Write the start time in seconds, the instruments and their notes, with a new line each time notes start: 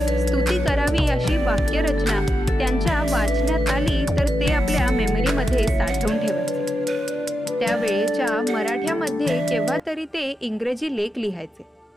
Already playing: 808-style bass B1, ambient pad D3 B3 F#4 A4, harp A3 B3 D4 E4, pan flute C#5
0.07 vibraphone B4, closed hi-hat
0.27 closed hi-hat
0.38 vibraphone B4
0.47 pan flute B4, vibraphone C#5, clap, closed hi-hat
0.68 808-style bass A1, vibraphone D5, kick, closed hi-hat
0.87 808-style bass B1, closed hi-hat
0.98 808-style bass B2, kick
1.07 vibraphone B4, closed hi-hat
1.24 808-style bass G1, ambient pad D3 A3 G4, harp G3 A3, pan flute D5, vibraphone D5, kick, closed hi-hat
1.30 harp D4
1.58 808-style bass G1, kick
1.67 vibraphone A4, closed hi-hat
1.87 closed hi-hat
1.98 vibraphone A4
2.07 vibraphone G4, pan flute F#5, clap, closed hi-hat
2.18 cross-stick
2.27 808-style bass G1, harp F#5, kick, closed hi-hat
2.47 808-style bass G1, vibraphone A4, harp E5, kick, closed hi-hat
2.67 harp D5, closed hi-hat
2.85 808-style bass A1, harp E3 A3, ambient pad E4, vibraphone D5, pan flute E5, kick, closed hi-hat
2.90 harp D4
3.08 open hi-hat
3.28 vibraphone B4, closed hi-hat
3.47 closed hi-hat
3.58 vibraphone B4
3.67 vibraphone C#5, pan flute D5, clap, closed hi-hat
3.87 808-style bass A1, vibraphone D5, kick, closed hi-hat
4.07 808-style bass E2, closed hi-hat
4.18 808-style bass A1, kick
4.27 vibraphone B4, closed hi-hat
4.45 808-style bass F#1, ambient pad C#3 F#3, harp F#3 A3, vibraphone C#5, pan flute F#5, kick, closed hi-hat
4.50 harp E4
4.68 open hi-hat
4.78 808-style bass F#1, kick
4.87 vibraphone A4, closed hi-hat
5.07 closed hi-hat
5.18 vibraphone B4
5.27 vibraphone A4, pan flute E5, clap, closed hi-hat
5.38 cross-stick
5.48 808-style bass F#1, kick, closed hi-hat
5.53 closed hi-hat
5.58 closed hi-hat
5.63 closed hi-hat
5.67 808-style bass F#1, vibraphone C#5, kick, closed hi-hat
5.87 808-style bass A1, pan flute F#5, closed hi-hat
5.94 808-style bass F#1, closed hi-hat
6.01 closed hi-hat
6.06 harp A3 B3, pan flute C#5, vibraphone D5, closed hi-hat
6.11 harp D4
6.28 closed hi-hat
6.47 vibraphone B4, closed hi-hat
6.67 closed hi-hat
6.78 vibraphone B4
6.87 pan flute B4, vibraphone C#5, closed hi-hat
7.08 vibraphone D5, closed hi-hat
7.27 closed hi-hat
7.45 harp A3 B3 D4, vibraphone B4, closed hi-hat
7.65 harp G3 A3, pan flute D5, vibraphone D5, closed hi-hat
7.71 harp D4
7.88 closed hi-hat
8.07 vibraphone A4, closed hi-hat
8.27 closed hi-hat
8.38 vibraphone A4
8.47 vibraphone G4, pan flute F#5, closed hi-hat
8.68 closed hi-hat
8.86 harp G3 A3 D4, vibraphone A4, closed hi-hat
9.07 closed hi-hat
9.25 harp E3 A3, vibraphone D5, pan flute E5, closed hi-hat
9.30 harp D4
9.48 closed hi-hat
9.68 vibraphone B4, closed hi-hat